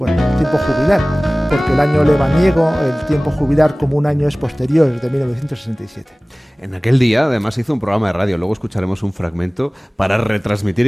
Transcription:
Already playing: F3 B3 E4
0.07 F2 C#4 F4 B4 E5
0.17 B1 A3 B3 C#4 D#4 F#4 A4 D#5
0.44 D#4, muted hollow-body jazz guitar stroke
0.61 C#4 F#4 A4 D#5, muted slap bass stroke
0.72 muted hollow-body jazz guitar stroke
0.87 muted slap bass stroke, muted hollow-body jazz guitar stroke
0.98 F#1 C#4 F#4 A4 D#5
1.15 muted hollow-body jazz guitar stroke
1.23 A1 D#4, muted hollow-body jazz guitar stroke
1.42 muted hollow-body jazz guitar stroke
1.51 C#4 F#4 A4 F#5
1.67 B1, muted hollow-body jazz guitar stroke
1.94 F#2, muted hollow-body jazz guitar stroke
2.04 A1 C#4 F#4 A4 D#5
2.20 A#1, muted hollow-body jazz guitar stroke
2.30 B1 B3 C#4 F#4 A4 D#5
2.56 D#4, muted hollow-body jazz guitar stroke
2.74 C#4 F#4 A4 F#5, muted slap bass stroke
2.85 muted hollow-body jazz guitar stroke
3.01 muted hollow-body jazz guitar stroke, muted slap bass stroke
3.11 F#1 C#4 F#4 A4 D#5
3.27 muted hollow-body jazz guitar stroke
3.37 A1 D#4, muted hollow-body jazz guitar stroke
3.54 muted hollow-body jazz guitar stroke
3.64 C#4 F#4 A4 F#5
3.80 B1, muted hollow-body jazz guitar stroke
3.91 muted hollow-body jazz guitar stroke
4.06 F#2, muted hollow-body jazz guitar stroke
4.19 B1
4.33 C2 C#4 F#4 A4 D#5
4.43 C#2 F3 B3 C#4 E4 F4 B4 E5
4.69 C#4, muted hollow-body jazz guitar stroke
4.86 C#4 F4 B4 E5, muted slap bass stroke
4.96 muted hollow-body jazz guitar stroke
5.12 muted hollow-body jazz guitar stroke, muted slap bass stroke
5.22 G#1 C#4 F4 B4 E5
5.39 muted hollow-body jazz guitar stroke
5.49 C#4, muted hollow-body jazz guitar stroke
5.66 muted hollow-body jazz guitar stroke
5.76 C#4 F4 B4 F5
5.93 C#4, muted hollow-body jazz guitar stroke
6.06 B3
6.19 A1, muted hollow-body jazz guitar stroke
6.30 B1 C#4 F4 B4 E5
6.47 C2, muted hollow-body jazz guitar stroke
6.57 C#2 C#4 F4 B4 E5
6.84 muted hollow-body jazz guitar stroke
7.00 C#4 F4 B4 F5, muted slap bass stroke
7.10 muted hollow-body jazz guitar stroke
7.26 muted hollow-body jazz guitar stroke, muted slap bass stroke
7.36 G#1 C#4 F4 B4 E5
7.53 muted hollow-body jazz guitar stroke
7.64 A1, muted hollow-body jazz guitar stroke
7.80 muted hollow-body jazz guitar stroke
7.90 F3 C#4 E4 F4 G#4 B4 F5
8.06 B1, muted hollow-body jazz guitar stroke
8.17 muted hollow-body jazz guitar stroke
8.33 E2 F3 E4 G#4, muted hollow-body jazz guitar stroke
8.44 B1
8.60 C2 C#4 F4 B4 E5

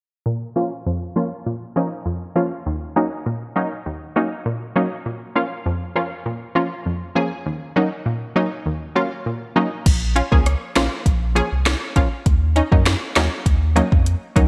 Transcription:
0.26 A#2
0.56 F3 A#3 C#4 F4
0.86 F2
1.16 F3 A#3 C#4 F4
1.46 A#2
1.76 F3 A#3 C#4 D#4
2.06 F2
2.36 F3 A#3 C#4 F4
2.66 D#2
2.96 F#3 A#3 C#4 D#4
3.26 A#2
3.56 F#3 A#3 C#4 D#4
3.86 D#2
4.16 F#3 A#3 C#4 D#4
4.46 A#2
4.76 F#3 A#3 C#4 D#4
5.06 A#2
5.35 F3 A#3 C#4 F4
5.66 F2
5.96 F3 A#3 C#4 F4
6.26 A#2
6.55 F3 A#3 C#4 F4
6.86 F2
7.15 F3 A#3 C#4 G#4
7.46 D#2
7.76 F#3 A#3 C#4 D#4
8.06 A#2
8.36 F#3 A#3 C#4 D#4
8.66 D#2
8.95 F#3 A#3 C#4 F4
9.26 A#2
9.56 F#3 A#3 C#4 D#4
9.86 A#1, kick, closed hi-hat, crash
10.16 C#4 F4, closed hi-hat
10.32 C#2 F3 A#3 C#4 G#4, kick
10.46 cross-stick, closed hi-hat
10.76 A#1 F3 A#3 C#4 F4, cross-stick, snare, closed hi-hat
11.06 A#1, kick, closed hi-hat
11.35 F3 A#3 C#4 G#4, closed hi-hat
11.52 C2
11.66 cross-stick, snare, closed hi-hat
11.96 A#1 F3 A#3 C#4 F4, kick, closed hi-hat
12.26 D#2, kick, closed hi-hat
12.56 C#4 D#4, closed hi-hat
12.72 F#2 F#3 A#3 C#4 D#4, kick
12.86 cross-stick, snare, closed hi-hat
13.16 D#2 F#3 A#3 C#4 D#4, cross-stick, snare, closed hi-hat
13.46 D#2, kick, closed hi-hat
13.76 F#3 A#3 C#4 D#4, closed hi-hat
13.92 F2, kick
14.06 closed hi-hat
14.36 D#2 F#3 A#3 C#4 D#4, kick, closed hi-hat

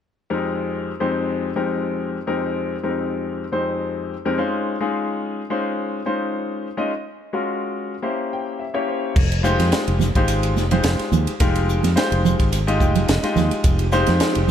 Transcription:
0.30 F2 G#3 C4 D#4 G4 A#4
1.00 F2 G#3 C4 D#4 G4 C5
1.55 F2 G#3 C4 D#4 G4 A#4
2.27 F2 G#3 C4 D#4 G4 A#4
2.83 F2 G#3 C4 D#4 G4 A#4
3.52 F2 G#3 C4 D#4 G4 C5
4.25 F2 G#3 C4 D#4 G4 A#4
4.38 G#3 C#4 D#4 F4 C5
4.81 G#3 C#4 D#4 F4 G#4
5.50 G#3 C#4 D#4 F4 C5
6.06 G#3 C#4 D#4 F4 C5
6.77 G#3 C#4 D#4 F4 D#5
7.33 G#3 C#4 F4 F#4 A#4
8.02 A#3 C#4 E4 G4 C5
8.33 G5
8.60 E5
8.74 A#3 C#4 E4 G4 C#5
8.88 C5
9.16 F1, kick, crash
9.32 ride
9.43 G#3 D#4 F4 G4 C5, hi-hat pedal
9.59 F2, snare, ride, high conga
9.72 muted fingered electric bass stroke, snare, hi-hat pedal, ride
9.88 F1, ride
10.00 snare, hi-hat pedal, high conga, low conga
10.15 G#1 G#3 D#4 F4 G4 C5, kick, ride
10.28 hi-hat pedal, ride
10.43 ride
10.56 F1, snare, hi-hat pedal, high conga
10.71 G#3 D#4 F4 G4 C5, ride, low conga
10.84 F1, snare, hi-hat pedal, ride
10.99 muted fingered electric bass stroke, snare, ride
11.12 D#2, hi-hat pedal, high conga, low conga
11.27 muted fingered electric bass stroke, ride
11.40 F1 G#3 D#4 F4 G4 A#4, kick, hi-hat pedal, ride
11.55 ride
11.69 hi-hat pedal
11.83 F2, snare, ride, high conga
11.96 G#3 D#4 F4 G4 C5, muted fingered electric bass stroke, snare, hi-hat pedal, ride
12.12 F1, ride
12.25 hi-hat pedal, high conga, low conga
12.39 G#1, kick, ride
12.52 hi-hat pedal, ride
12.67 G#3 D#4 F4 G4 D#5, ride
12.80 F1 G5, kick, hi-hat pedal, high conga
12.95 ride, low conga
13.07 F1 D#5, snare, hi-hat pedal, ride
13.23 G#3 D#4 F4 G4 D#5, muted fingered electric bass stroke, snare, ride
13.36 D#2, snare, hi-hat pedal, high conga, low conga
13.51 muted fingered electric bass stroke, ride
13.64 F1 F3 C4 D#4 G4, kick, hi-hat pedal, ride
13.79 ride
13.92 G#3 D#4 F4 G4 C5, snare, hi-hat pedal
14.06 F2, snare, ride, high conga
14.20 muted fingered electric bass stroke, snare, hi-hat pedal, ride
14.35 F1, ride

